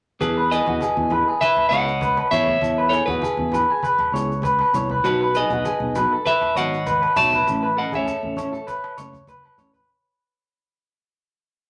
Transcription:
0.19 fingered electric bass E2, nylon-string guitar B3 E4 G#4, clean electric guitar G#4 B4, cajon bass, cajon slap, low agogo, maracas
0.38 clean electric guitar B4
0.50 nylon-string guitar B3 E4 G#4, clean electric guitar G#4 B4 D#5, maracas
0.66 fingered electric bass E2, nylon-string guitar E4 G#4, clean electric guitar F#4, cajon slap, high conga
0.81 clean electric guitar G#4, cajon bass, cajon slap, low agogo, maracas
0.96 fingered electric bass E2, nylon-string guitar E4 G#4, high conga
1.10 nylon-string guitar B3 E4 G#4, clean electric guitar B4, cajon slap, low conga, low agogo
1.28 clean electric guitar G#4
1.41 clean electric guitar B4 E5, cajon bass, maracas
1.56 cajon slap, high conga, low agogo
1.69 fingered electric bass C#2, nylon-string guitar B3 E4, clean electric guitar C#5 D#5 F#5, maracas
1.73 nylon-string guitar G#4
1.88 maracas
2.01 clean electric guitar B4, cajon bass, cajon slap, high conga, maracas
2.17 clean electric guitar B4, cajon slap, low agogo
2.31 fingered electric bass E2, nylon-string guitar B3 E4 G#4, clean electric guitar C#5 E5, low conga, maracas
2.47 high conga
2.62 fingered electric bass E2, cajon bass, cajon slap, low agogo, maracas
2.78 clean electric guitar B4
2.89 nylon-string guitar B3 E4 G#4, clean electric guitar G#4 A4 C#5, maracas
3.06 fingered electric bass E2, nylon-string guitar E4 G#4, clean electric guitar F#4 G#4 B4, cajon slap, high conga
3.10 maracas
3.22 clean electric guitar G#4, cajon bass, cajon slap, low agogo, maracas
3.37 fingered electric bass E2, nylon-string guitar E4 G#4, high conga
3.51 nylon-string guitar B3 E4 G#4, clean electric guitar B4, cajon slap, low conga, low agogo, maracas
3.70 clean electric guitar G#4
3.83 clean electric guitar B4, cajon bass, maracas
3.98 cajon slap, high conga, low agogo
4.12 fingered electric bass C#2, nylon-string guitar B3 E4 G#4, clean electric guitar C#5, maracas
4.32 maracas
4.42 clean electric guitar B4, cajon bass, cajon slap, high conga, maracas
4.59 clean electric guitar B4, cajon slap, low agogo
4.73 fingered electric bass C2, nylon-string guitar B3 E4 G#4, clean electric guitar C#5, low conga, maracas
4.90 clean electric guitar B4, high conga
5.04 fingered electric bass B1, nylon-string guitar F#3 B3 D#4, clean electric guitar F#4 B4, cajon bass, cajon slap, low agogo, maracas
5.21 clean electric guitar B4
5.34 nylon-string guitar F#3 D#4, clean electric guitar G#4 B4 D#5, maracas
5.49 fingered electric bass B1, nylon-string guitar B3 D#4, clean electric guitar F#4, cajon slap, high conga, maracas
5.65 clean electric guitar G#4, cajon bass, cajon slap, low agogo, maracas
5.80 fingered electric bass B1, nylon-string guitar B3 D#4, high conga
5.95 nylon-string guitar F#3 B3 D#4, clean electric guitar B4, cajon slap, low conga, low agogo, maracas
6.12 clean electric guitar A4
6.26 clean electric guitar B4 E5, cajon bass, maracas
6.41 cajon slap, high conga, low agogo
6.55 fingered electric bass G#1, nylon-string guitar F#3 B3 D#4, clean electric guitar C#5 D#5 F#5, maracas
6.74 maracas
6.86 clean electric guitar B4, cajon bass, cajon slap, high conga, maracas
7.02 clean electric guitar B4, cajon slap, low agogo
7.16 fingered electric bass B1, nylon-string guitar F#3 B3 D#4, clean electric guitar C#5 E5 A5, low conga, maracas
7.32 clean electric guitar B4, high conga
7.47 fingered electric bass A1, nylon-string guitar E3 A3 C#4, cajon bass, cajon slap, low agogo, maracas
7.63 clean electric guitar B4
7.77 nylon-string guitar A3 C#4, clean electric guitar A4 D#5 F#5
7.92 fingered electric bass A1, nylon-string guitar C#4, clean electric guitar G#4 E5, cajon slap, high conga, maracas
7.96 nylon-string guitar A3, clean electric guitar C#5
8.07 clean electric guitar A4, cajon bass, cajon slap, low agogo, maracas
8.23 fingered electric bass A1, nylon-string guitar A3 C#4, high conga
8.37 nylon-string guitar E3 A3 C#4, clean electric guitar C#5, cajon slap, low conga, low agogo, maracas
8.53 clean electric guitar A4, maracas
8.67 clean electric guitar B4, cajon bass, cajon slap, maracas
8.84 cajon slap, low agogo
8.98 fingered electric bass F#1, nylon-string guitar A3 C#4, clean electric guitar C#5, maracas
9.13 low conga, maracas
9.27 clean electric guitar B4, high conga, maracas
9.44 clean electric guitar B4, low agogo
9.57 fingered electric bass A1, nylon-string guitar E3 A3 C#4, clean electric guitar C#5, low conga, maracas
9.74 clean electric guitar B4, high conga, maracas

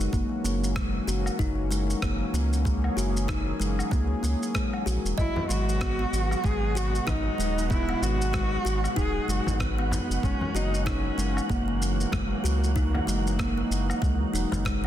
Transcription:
Already playing: analog synth pad F#3 F#4
0.01 shaker
0.13 analog synth bass F#1, analog synth pad E3 A#3 C#4, kalimba A#3, kick, shaker
0.44 analog synth bass F#1, kalimba A#3, shaker
0.64 shaker
0.76 kalimba G#3, kick, cross-stick, shaker
1.07 analog synth bass F#1, kalimba F#4, shaker
1.26 low woodblock, shaker
1.39 analog synth bass F#1, kalimba D#4, kick, shaker
1.71 kalimba G#3, shaker
1.90 shaker
2.02 analog synth bass F#1, kalimba A#3, kick, cross-stick, shaker
2.33 analog synth bass C#2, kalimba A#3, shaker
2.53 shaker
2.65 kalimba G#3, analog synth pad G#4, kick, shaker
2.84 low woodblock
2.97 analog synth bass F#1, kalimba F#4, shaker
3.17 shaker
3.28 kalimba D#4, kick, cross-stick, shaker
3.60 analog synth bass F#1, kalimba G#3, shaker
3.79 low woodblock, shaker
3.91 analog synth bass C#2, kalimba A#3, kick, shaker
4.23 analog synth bass C#2, kalimba A#3, shaker
4.43 shaker
4.54 kalimba G#3, kick, cross-stick, shaker
4.73 low woodblock
4.86 analog synth bass A#1, kalimba F#4, shaker
5.05 analog synth bass E1, shaker
5.18 analog synth bass G#1, analog synth pad B2 G#3 B3 F#4, cello E4, kalimba D#5, synth texture F#5, kick, shaker
5.36 frame drum
5.49 analog synth bass G#1, kalimba G#3, cello F#4, shaker
5.69 shaker
5.81 kalimba B3, kick, cross-stick, shaker
5.99 kalimba B3
6.13 analog synth bass G#1, shaker
6.31 low woodblock, shaker
6.44 analog synth bass G#1, kalimba G#3, cello G#4, kick, shaker
6.75 kalimba F#4, cello F#4, shaker
6.95 shaker
7.07 analog synth bass G#1, kalimba D#4, cello D#4, kick, cross-stick, frame drum, shaker
7.38 analog synth bass D#1, kalimba G#3, shaker
7.58 shaker
7.70 kalimba B3, cello E4, kick, shaker
7.89 kalimba B3, low woodblock
8.02 analog synth bass G#1, cello F#4, shaker
8.22 shaker
8.33 kalimba G#3, kick, cross-stick, shaker
8.65 analog synth bass G#1, kalimba F#4, shaker
8.84 low woodblock, shaker
8.96 analog synth bass D#1, kalimba D#4, cello G#4, kick, shaker
9.28 analog synth bass F#1, kalimba G#3, cello F#4, shaker
9.47 analog synth bass G#1, frame drum, shaker
9.60 kalimba B3, cello B3, kick, cross-stick, shaker
9.78 kalimba B3, low woodblock
9.91 frame drum, shaker
10.10 analog synth bass F#1, shaker
10.23 analog synth bass F#1, analog synth pad E3 F#3 A#3 C#4 F#4, kalimba G#3, cello C#4, kick, shaker
10.41 frame drum
10.55 analog synth bass F#1, cello D#4, kalimba F#4, shaker
10.74 shaker
10.86 cello C#4, kalimba D#4, kick, cross-stick, shaker
11.18 analog synth bass F#1, kalimba G#3, shaker
11.37 low woodblock, shaker
11.49 analog synth bass F#1, cello A#3, kalimba A#3, kick, shaker
11.68 kalimba A#3
11.82 shaker
12.01 shaker
12.12 analog synth bass F#1, kalimba G#3, kick, cross-stick, frame drum, shaker
12.44 analog synth bass C#2, kalimba F#4, shaker
12.64 shaker
12.75 analog synth pad D#4, kalimba D#4, kick, shaker
12.95 frame drum, low woodblock
13.07 analog synth bass F#1, kalimba G#3, shaker
13.27 shaker
13.39 kalimba A#3, kick, cross-stick, shaker
13.58 kalimba A#3
13.70 analog synth bass F#1, shaker
13.90 low woodblock, shaker
14.02 analog synth bass C#2, kalimba G#3, kick, shaker
14.33 analog synth bass E1, kalimba D#4, shaker
14.52 analog synth bass F#1, kalimba G#3, frame drum, shaker
14.65 kalimba G#3, kick, cross-stick, shaker

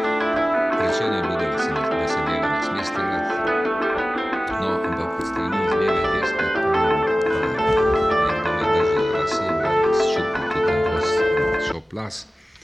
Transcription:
Already playing: upright piano A2, harp A3 C4 E4
0.03 upright piano A3 D4 F4, bagpipes D4, harp D4, mandolin D4
0.20 upright piano A3 D4 F4, harp E4, mandolin E4, bodhran
0.33 upright piano E2, mandolin E4, bagpipes E4 G4, bodhran
0.37 harp E4
0.54 upright piano G3 B3 E4, bagpipes B3, harp B3
0.70 upright piano G3 B3 E4, bagpipes A3, harp A3, mandolin A3, bodhran
0.80 bodhran
0.88 upright piano B1, bagpipes G3, mandolin G3, harp G3, bodhran
1.03 upright piano G3, bagpipes G3 A3
1.07 upright piano B3 E4
1.22 upright piano G3 B3 E4, bagpipes A3, mandolin A3, harp A3, bodhran
1.36 mandolin C4, bagpipes C4 D4
1.40 upright piano A2, harp C4, bodhran
1.54 upright piano G3 A3 C4, bagpipes D4
1.58 bagpipes B3, mandolin B3, harp B3
1.71 upright piano G3, harp B3, bagpipes D4
1.75 bagpipes A3, upright piano A3 C4, harp A3, mandolin A3, bodhran
1.84 bodhran
1.91 upright piano E2, harp C4, mandolin C4, bagpipes C4, bodhran
2.09 upright piano G3 A3 C4, mandolin D4, bagpipes D4, harp D4
2.25 upright piano G3 A3 C4, mandolin E4, bagpipes E4, harp E4, bodhran
2.43 upright piano D2, mandolin D4, bagpipes D4, harp D4, bodhran
2.61 upright piano F3 A3 D4, mandolin C4, harp C4
2.78 upright piano F3 A3 D4, mandolin C4, bagpipes C4, harp C4, bodhran
2.87 bodhran
2.94 upright piano A1, bagpipes G3, mandolin G3, harp G3, bodhran
3.12 upright piano F3 A3 D4
3.29 upright piano F3 A3 D4, mandolin A3, bagpipes A3, harp A3, bodhran
3.45 upright piano E2, mandolin B3, bagpipes B3, harp B3, bodhran
3.61 upright piano G3 B3 E4, mandolin A3, harp B3
3.66 bagpipes A3, harp A3
3.79 upright piano G3 B3 E4, bagpipes G3, mandolin G3, bodhran
3.84 harp G3
3.90 bodhran
3.94 upright piano B1, bagpipes B3 D4, mandolin B3, bodhran
4.00 harp B3
4.14 upright piano G3 B3 E4, bagpipes C4 D4, mandolin C4
4.19 harp C4
4.31 upright piano G3 B3 E4, mandolin B3, bagpipes B3, harp B3, bodhran
4.49 upright piano A2, mandolin A3, bagpipes A3, harp A3, bodhran
4.67 upright piano A3 C4 E4
4.83 upright piano A3 C4 E4, bodhran
4.93 bodhran
5.00 upright piano E2, bodhran
5.18 upright piano A3 C4 E4
5.35 upright piano A3 C4 E4, bodhran
5.49 upright piano G1 G2, harp A4, mandolin A4, bagpipes B4
5.53 bagpipes A4, bodhran
5.68 upright piano G3 B3 D4, harp G4, bagpipes G4 B4, bodhran
5.72 mandolin G4
5.87 upright piano G3 B3 D4, harp E5, bagpipes E5, mandolin E5, bodhran
6.04 upright piano D2, harp D5, bagpipes D5, mandolin D5, bodhran
6.13 bodhran
6.21 upright piano B2 G3 D4, bagpipes C5, harp C5, mandolin C5, bodhran
6.39 upright piano G3 B3 D4, mandolin B4, harp B4, bodhran
6.55 upright piano A1 A2, bagpipes G4, harp G4, mandolin G4, bodhran
6.73 upright piano A3 C4 E4, bagpipes A4, harp A4, mandolin A4, bodhran
6.84 bagpipes B4
6.89 upright piano A3 C4 E4, bagpipes A4, harp A4, bodhran
7.03 bagpipes C5 D5
7.07 upright piano E2, harp C5, mandolin C5, bodhran
7.17 bodhran
7.25 upright piano A3 C4 E4, bodhran
7.30 mandolin B4
7.42 upright piano A3 C4 E4, bodhran
7.54 upright piano D1 D2, bagpipes A4 D5
7.58 mandolin A4, harp A4, bodhran
7.76 upright piano A3 D4 F4, bagpipes G4, harp G4, mandolin G4, bodhran
7.93 upright piano A3 D4 F4, harp E5, bagpipes E5, mandolin E5, bodhran
8.09 upright piano A1, harp D5, bagpipes D5, mandolin D5, bodhran
8.20 bodhran
8.24 upright piano A3 D4, harp C5, bagpipes E5
8.28 upright piano F4, mandolin C5, bagpipes D5, bodhran
8.39 bagpipes C5 E5
8.44 upright piano A3 D4 F4, harp B4, mandolin B4, bagpipes D5, bodhran
8.60 upright piano E1 E2, harp A4, bagpipes A4, mandolin A4, bodhran
8.80 upright piano G3 B3 E4, mandolin A4, bodhran
8.95 upright piano G3 B3 E4, harp B4, bagpipes B4, mandolin B4, bodhran
9.12 upright piano B1, harp E5, bagpipes E5, mandolin E5, bodhran
9.23 bodhran
9.31 upright piano G3 B3 E4, bodhran
9.48 upright piano G3 B3 E4, bodhran
9.60 upright piano F2, harp A4, bagpipes A4 F#5
9.64 upright piano F1, mandolin A4, bodhran
9.82 upright piano A3 C4 F4, harp G4, bagpipes G4, mandolin G4, bodhran
9.99 upright piano A3 C4 F4, bagpipes E5, harp E5, mandolin E5, bodhran
10.16 upright piano C2, bagpipes D5, mandolin D5, harp D5, bodhran
10.26 bodhran
10.34 upright piano A3 C4 F4, bagpipes B4, harp B4, mandolin B4, bodhran
10.42 bagpipes D5
10.46 bagpipes A4 B4
10.51 upright piano A3 C4 F4, mandolin A4, harp A4, bodhran
10.64 bagpipes F4 B4
10.68 upright piano D1 D2, harp F4, mandolin F4, bodhran
10.85 upright piano F3 A3 D4, mandolin A4, harp A4, bodhran
10.97 bagpipes B4
11.01 upright piano F3 A3 D4, bagpipes A4, harp A4, mandolin A4, bodhran
11.18 upright piano A1, bagpipes C5, harp C5, mandolin C5, bodhran
11.28 bodhran
11.37 upright piano F3 A3 D4, bodhran
11.54 upright piano F3 A3 D4, bodhran

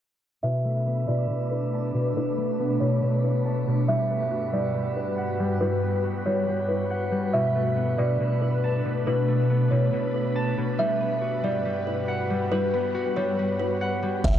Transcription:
0.43 ambient pad B2 A3 D4 B4, harp B2, synth texture A3 D4 B4, kalimba E5
0.65 harp A3
0.86 harp B3
1.08 harp B2, kalimba D5
1.30 harp B2
1.51 kalimba B4
1.73 harp A5
1.94 harp B2
2.16 harp B2, kalimba B4
2.38 harp A3
2.59 harp B3
2.80 harp B2, kalimba C#5
3.02 harp B2
3.24 kalimba B4
3.45 harp A5
3.67 harp B2
3.88 ambient pad G2 G3 F#4 B4, harp G3, synth texture G3 F#4, kalimba E5
4.10 harp B3
4.31 harp F#4
4.53 harp G3, kalimba D5
4.75 harp G3
4.96 kalimba B4
5.18 harp F#5
5.39 harp G3
5.61 harp G3, kalimba B4
5.83 harp B3
6.04 harp F#4
6.26 harp G3, kalimba C#5
6.48 harp G3
6.69 kalimba B4
6.90 harp F#5
7.12 harp G3
7.33 harp B2, ambient pad B2 A3 D4, synth texture A3 D4, kalimba E5
7.56 harp A3
7.77 harp B3
7.98 harp B2, kalimba D5
8.20 harp B2
8.42 kalimba B4
8.64 harp A5
8.85 harp B2
9.06 harp B2, kalimba B4
9.28 harp A3
9.50 harp B3
9.71 harp B2, kalimba C#5
9.93 harp B2
10.14 kalimba B4
10.36 harp A5
10.58 harp B2
10.78 ambient pad G2 G3 F#4, harp G3, synth texture G3 F#4 B4, kalimba E5
11.00 harp B3
11.21 harp F#4
11.43 harp G3, kalimba D5
11.65 harp G3
11.87 kalimba B4
12.08 harp F#5
12.30 harp G3
12.52 harp G3, kalimba B4
12.73 harp B3
12.95 harp F#4
13.16 harp G3, kalimba C#5
13.39 harp G3
13.59 kalimba B4
13.81 harp F#5
14.02 harp G3
14.24 808-style bass B1, synth texture A3 D4 B4, kalimba E5, kick, closed hi-hat, crash

